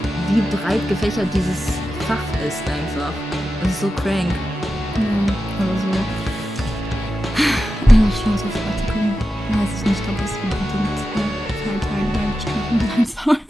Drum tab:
CC |xxxxxxxx|xxxxxxxx|xxxxxxxx|xxxxxxxx|
SD |--o---o-|--o---o-|--o---o-|--o---o-|
BD |o--ooo-o|o--ooo-o|o--ooo-o|o--ooo-o|

CC |xxxxxxxx|
SD |--o---o-|
BD |o--ooo-o|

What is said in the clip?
wie breit gefächert dieses Fach ist einfach. Das ist so crank. ja, aber so. Ein Schlachthofpraktikum. Weiß ich nicht, ob es unbedingt äh, weiter ein kleines Studium sein soll.